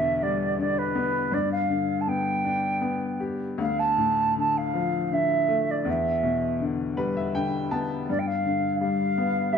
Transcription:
Already playing: upright piano E2 B2 D3, flute E5
0.23 upright piano G3, flute D5
0.59 upright piano D3, flute D5
0.78 flute B4
0.95 upright piano B3
1.32 upright piano G2, flute D5
1.52 flute F5
1.69 upright piano D3
2.01 flute A5
2.07 upright piano B3, flute G5
2.45 upright piano D4
2.81 upright piano B3
3.20 upright piano G4
3.58 upright piano D2, flute F5
3.79 flute A5
3.98 upright piano A2
4.36 upright piano D3, flute A5
4.57 flute F5
4.74 upright piano F3
5.11 upright piano D3, flute E5
5.48 upright piano A3
5.71 flute D5
5.85 upright piano E2
5.90 flute E5
6.23 upright piano B2
6.60 upright piano D3
6.97 upright piano G3 B4
7.17 upright piano E5
7.35 upright piano D3 G5
7.71 upright piano B3 A5
8.09 upright piano G2, flute D5
8.19 flute G5
8.27 flute F5
8.45 upright piano D3
8.79 upright piano G3, flute F5
9.18 upright piano B3
9.53 upright piano G3, flute E5

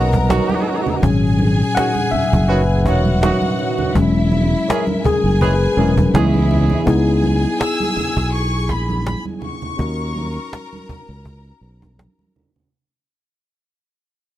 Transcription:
Already playing: fingered electric bass B1, tine electric piano F#3 A#3 C#4 A#4 B4 C#5 D#5 F#5, string section A#4 A#5
0.13 cajon bass, high conga
0.29 horn section D#3 F#3 C#4 F#4, cajon slap, muted conga, high conga
0.49 high conga
0.86 low conga
1.02 fingered electric bass G#1, tine electric piano A#2 F#3 C#4, string section G#4 G#5, cajon bass, muted conga
1.39 cajon slap, muted conga, high conga
1.75 horn section D#3 F#3 C#4 F#4, tine electric piano F#5, cajon slap, muted conga
1.95 high conga
2.11 tine electric piano E5, muted fingered electric bass stroke, muted conga, low conga
2.32 fingered electric bass F#1, cajon bass, high conga
2.48 horn section D#3 F#3 C#4 F#4, tine electric piano B4
2.85 fingered electric bass E1, horn section D#3 F#3 C#4 F#4, string section F#4 F#5, tine electric piano C#5, cajon bass
3.05 high conga
3.22 horn section D#3 F#3 C#4 F#4, cajon slap, high conga
3.42 high conga
3.59 muted conga
3.78 low conga
3.94 fingered electric bass E1, tine electric piano F#3 G#3 C#4, string section E4 E5, cajon bass
4.16 cajon slap
4.32 cajon slap, high conga
4.68 horn section E3 G#3 C#4 G#4, tine electric piano A#4, cajon slap, muted conga
4.87 high conga
5.04 string section G#4 G#5, tine electric piano G#4, muted fingered electric bass stroke, cajon bass, cajon slap, low conga
5.24 fingered electric bass F#1, high conga
5.41 horn section E3 G#3 C#4 G#4, tine electric piano B4, cajon bass
5.77 fingered electric bass E1, horn section E3 G#3 C#4 G#4, tine electric piano F#3 G#3 C#4 A#4, muted conga
5.97 cajon bass, high conga
6.13 fingered electric bass C#2, horn section E3 G#3 C#4 G#4, tine electric piano E3 B3 E4, string section E4 E5, cajon slap, muted conga, high conga
6.34 high conga
6.51 muted conga, low conga
6.70 low conga
6.86 fingered electric bass C#2, tine electric piano B3 D#4 E4 G#4, string section G#4 G#5, cajon bass, muted conga
7.23 muted conga, high conga
7.61 violin section E6, cajon slap
7.80 high conga
7.96 muted fingered electric bass stroke, cajon slap, muted conga, low conga
8.17 fingered electric bass B1, cajon bass
8.33 violin section C#6, cajon slap
8.69 fingered electric bass A#1, violin section B5, cajon bass, muted conga
8.89 high conga
9.06 violin section B5, cajon slap, muted conga, high conga
9.25 high conga
9.42 violin section C#6, muted conga, low conga
9.62 low conga
9.77 fingered electric bass D#2, tine electric piano C#4 D#4 F#4 A#4, string section A#4 A#5, cajon bass, muted conga
10.15 cajon slap, high conga
10.53 cajon slap, muted conga
10.73 high conga
10.89 muted fingered electric bass stroke, cajon bass, cajon slap, muted conga, low conga
11.09 fingered electric bass C#2
11.25 cajon bass
11.61 fingered electric bass B1, cajon slap
11.82 cajon bass, high conga
11.99 cajon slap, muted conga, high conga
12.19 high conga
12.36 muted conga, low conga
12.56 low conga

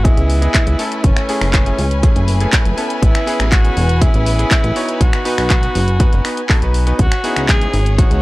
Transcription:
Already playing: analog synth bass G#1, violin section B4 G#5
0.04 electric grand piano B3 E4 G#4 D#5, tenor saxophone E4, kick, closed hi-hat
0.17 analog synth bass C#2, closed hi-hat
0.30 open hi-hat
0.41 electric grand piano B3 E4 G#4 D#5, closed hi-hat
0.54 kick, clap, closed hi-hat
0.67 analog synth bass C#2, closed hi-hat
0.79 electric grand piano A3 C#4 E4 A4, open hi-hat
0.92 closed hi-hat
1.04 analog synth bass F#1, tenor saxophone C#4, kick, closed hi-hat
1.17 finger snap, closed hi-hat
1.29 electric grand piano A3 C#4 E4 G#4, open hi-hat
1.41 analog synth bass F#1, finger snap, open hi-hat
1.53 kick, clap, closed hi-hat
1.66 electric grand piano A3 C#4 E4 G#4, closed hi-hat
1.79 analog synth bass C#2, open hi-hat
1.91 closed hi-hat
2.03 electric grand piano A3 C#4 E4 G#4, kick, closed hi-hat
2.16 analog synth bass F#1, closed hi-hat
2.28 open hi-hat
2.40 electric grand piano A3 C#4 E4 G#4, closed hi-hat
2.53 kick, clap, closed hi-hat
2.65 analog synth bass F#1, closed hi-hat
2.77 electric grand piano B3 C#4 E4 A4, open hi-hat
2.90 closed hi-hat
3.02 analog synth bass A1, tenor saxophone E4, kick, closed hi-hat
3.15 finger snap, closed hi-hat
3.26 electric grand piano B3 C#4 E4 G#4, open hi-hat
3.40 analog synth bass A1, finger snap, closed hi-hat
3.52 tenor saxophone F#4, kick, clap, closed hi-hat
3.64 electric grand piano B3 C#4 E4 G#4, closed hi-hat
3.77 analog synth bass E1, open hi-hat
3.89 closed hi-hat
4.01 electric grand piano B3 C#4 E4 G#4, tenor saxophone E4, kick, closed hi-hat
4.14 analog synth bass A1, closed hi-hat
4.26 open hi-hat
4.38 electric grand piano B3 C#4 E4 G#4, closed hi-hat
4.51 kick, clap, closed hi-hat
4.64 analog synth bass A1, closed hi-hat
4.76 electric grand piano B3 D#4 F#4 C#5, open hi-hat
4.89 closed hi-hat
5.01 analog synth bass B1, tenor saxophone F#4, kick, closed hi-hat
5.13 finger snap, closed hi-hat
5.25 electric grand piano B3 D#4 F#4 B4, open hi-hat
5.38 analog synth bass B1, finger snap, open hi-hat
5.50 kick, clap, closed hi-hat
5.62 electric grand piano B3 D#4 F#4 B4, closed hi-hat
5.75 analog synth bass F#1, open hi-hat
5.88 closed hi-hat
5.99 electric grand piano B3 D#4 F#4 B4, kick, closed hi-hat
6.13 analog synth bass F#1, closed hi-hat
6.24 electric grand piano B3 D#4 F#4 B4, finger snap, open hi-hat
6.37 closed hi-hat
6.49 electric grand piano B3 D#4 F#4 A4, kick, clap, open hi-hat
6.62 analog synth bass B1, electric grand piano B3 D#4 F#4 B4, closed hi-hat
6.74 open hi-hat
6.86 electric grand piano B3 D#4 F#4 B4, closed hi-hat
6.98 analog synth bass C#2, violin section C#4 C#5, tenor saxophone F#4, kick, closed hi-hat
7.12 finger snap, closed hi-hat
7.24 electric grand piano B3 D#4 E4 G#4, open hi-hat
7.36 analog synth bass C#2, finger snap, closed hi-hat
7.49 tenor saxophone G#4, kick, clap, closed hi-hat
7.61 electric grand piano B3 D#4 E4 G#4, closed hi-hat
7.73 analog synth bass G#1, open hi-hat
7.86 closed hi-hat
7.98 electric grand piano B3 D#4 E4 G#4, tenor saxophone F#4, kick, closed hi-hat
8.11 analog synth bass C#2, closed hi-hat

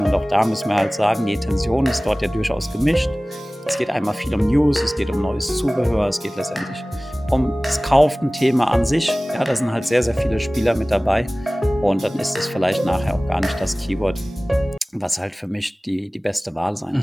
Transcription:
Already playing: harp F#3 A#3 C#4, ambient pad A#4 C#6
0.05 analog synth bass C#2, harp C#3 G#4, felt piano D#5, ambient pad F5, kick, shaker
0.41 harp A#3, open hi-hat, shaker
0.62 low woodblock, shaker
0.77 harp F3, felt piano C#5, finger snap, shaker
1.14 harp F4, shaker
1.35 analog synth bass C#2, shaker
1.49 harp C#3, felt piano A#4, kick, shaker
1.86 harp A#3, finger snap, open hi-hat, low woodblock, shaker
2.07 analog synth bass G#1, shaker
2.23 harp F3, shaker
2.58 harp D#4, open hi-hat, shaker
2.70 shaker
2.79 analog synth bass G#1, harp F4, shaker
2.88 shaker
2.93 analog synth bass C#2, harp C#3 F4, ambient pad A#4 C6, felt piano C5, kick, shaker
3.31 harp A#3, open hi-hat, shaker
3.33 open hi-hat
3.36 open hi-hat
3.38 open hi-hat
3.41 open hi-hat
3.44 open hi-hat
3.46 open hi-hat
3.49 open hi-hat, shaker
3.66 harp F3, felt piano C#5, finger snap, shaker
4.04 open hi-hat, shaker
4.24 analog synth bass C#2, shaker
4.39 harp C#3, felt piano A#4, kick, shaker
4.76 harp A#3, felt piano A#4, finger snap, shaker
4.97 analog synth bass C#2, shaker
5.12 harp F3, felt piano G#4, shaker
5.47 analog synth bass G#1, harp C4, felt piano F#4, open hi-hat, shaker
5.68 low woodblock, shaker
5.77 felt piano C5
5.84 analog synth bass C#2, harp C#3 F4, ambient pad F#3 F5 D#6, felt piano A#4, kick, shaker
6.20 harp A#3, open hi-hat, shaker
6.40 low woodblock, shaker
6.56 harp F#3, finger snap, shaker
6.92 harp D#4, kick, shaker
7.13 analog synth bass C#2, shaker
7.29 harp C#3, kick, shaker
7.64 harp A#3, finger snap, open hi-hat, low woodblock
7.85 analog synth bass G#1, shaker
8.01 harp F#3, shaker
8.36 harp C#4, open hi-hat, shaker
8.57 harp D#4, shaker
8.72 analog synth bass C#2, harp C#3, ambient pad A#3 C#4 F#4, felt piano C#5, kick, shaker
9.08 harp C#4, felt piano D#5, open hi-hat, shaker
9.29 low woodblock, shaker
9.46 harp F#3, finger snap
9.82 open hi-hat, shaker
10.02 analog synth bass C#2, shaker
10.17 harp C#3, felt piano C#5, kick, shaker
10.54 harp A#3, open hi-hat, shaker
10.75 analog synth bass C#2, shaker
10.91 harp F#3, shaker
11.27 analog synth bass G#1, harp C#4, shaker
11.46 low woodblock, shaker
11.62 analog synth bass C#2, harp C#3, ambient pad C#3 F4, felt piano G#4, kick, shaker
11.99 harp F4, open hi-hat, shaker
12.19 low woodblock, shaker
12.35 harp F3, felt piano A#4, finger snap, shaker
12.72 felt piano C#5, open hi-hat, shaker
12.78 felt piano C5
12.88 analog synth bass C#2, felt piano C#5
12.93 shaker
12.96 shaker
13.03 shaker
13.07 harp C#3, kick, shaker
13.43 harp A#3, finger snap, open hi-hat, low woodblock, shaker
13.63 analog synth bass G#1, shaker
13.68 shaker
13.72 shaker
13.75 shaker
13.80 harp F3, shaker
14.15 harp F4, open hi-hat, shaker
14.36 analog synth bass G#1, shaker
14.50 analog synth bass C#2, ambient pad C#3, harp C#3, felt piano C#5, kick, shaker

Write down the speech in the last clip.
Und auch da müssen wir halt sagen, die Intention ist dort ja durchaus gemischt. Es geht einmal viel um News, es geht um neues Zubehör, es geht letztendlich um das Kaufen-Thema an sich. Ja, da sind halt sehr, sehr viele Spieler mit dabei. Und dann ist es vielleicht nachher auch gar nicht das Keyword, was halt für mich die, die beste Wahl sein mhm.